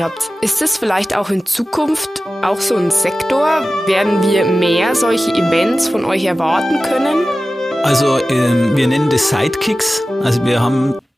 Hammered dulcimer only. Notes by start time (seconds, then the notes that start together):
2.25 G3
4.05 A2
5.10 E3
5.43 C4
5.75 E4
6.48 G3
7.71 E3
10.07 G3
10.40 D4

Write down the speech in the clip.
habt. Ist das vielleicht auch in Zukunft auch so ein Sektor? Werden wir mehr solche Events von euch erwarten können? Also ähm, wir nennen das Sidekicks. Also wir haben